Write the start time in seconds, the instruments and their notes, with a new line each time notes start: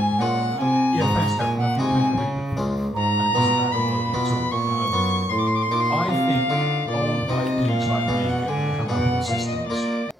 Already playing: harpsichord G#2, cello G#2, flute G#5, violin G#5
0.19 cello A#2, harpsichord A#2 G#3 C#4 F4, flute F#5, violin F#5
0.59 cello C3, harpsichord C3, flute G#5, violin G#5
0.98 cello G#2, harpsichord G#2 G#3 D#4, flute A#5, violin A#5
1.02 harpsichord F#4
1.39 cello A#2, harpsichord A#2, flute G#5, violin G#5
1.58 flute F#5, violin F#5
1.78 cello C3, harpsichord C3 G#3 D#4 F#4, flute G#5, violin G#5
2.18 cello C#3, harpsichord C#3
2.56 cello C#2, harpsichord C#2 G#3 C#4 F4
2.95 cello G#2, harpsichord G#2, flute A#5, violin A#5
3.35 cello B2, harpsichord B2 B3 F4
3.72 harpsichord A#2, cello A#2, violin B5, flute B5
4.13 cello B2, harpsichord B2 B3 F4
4.52 harpsichord A#2, cello A#2, violin C#6, flute C#6
4.91 cello F#2, harpsichord F#2 B3 F4
5.29 cello A2, harpsichord A2, violin C6, flute C6
5.38 violin D6
5.47 violin C6
5.55 violin D6
5.62 violin C6
5.70 cello A#2, harpsichord A#2 D#4 F4, violin D6
5.80 violin C6
6.09 cello C3, harpsichord C3, flute F5, violin F5
6.49 cello D3, harpsichord D3 D#4 F4
6.88 harpsichord A#2, cello A#2, violin D5, flute D5
7.28 cello C3, harpsichord C3 D#4 F4, flute D#5, violin D#5
7.67 cello A#2, harpsichord A#2, violin F5, flute F5
8.08 harpsichord B2 D4 G#4, cello B2
8.29 flute F#5, violin F#5
8.47 cello D3, harpsichord D3, violin G#5, flute G#5
8.88 cello B2, harpsichord B2 D4 G#4, violin F#5, flute F#5
9.26 cello A#2, harpsichord A#2, violin F5, flute F5
9.46 violin D#5, flute D#5
9.67 cello A#3, harpsichord A#3 F4, violin D5, flute D5
9.71 harpsichord A#4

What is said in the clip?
Um, yeah, thanks, Catherine. I think you make a really good point, and it wasn't badly worded at all. Um, I think old white dudes like me get really hung up on systems,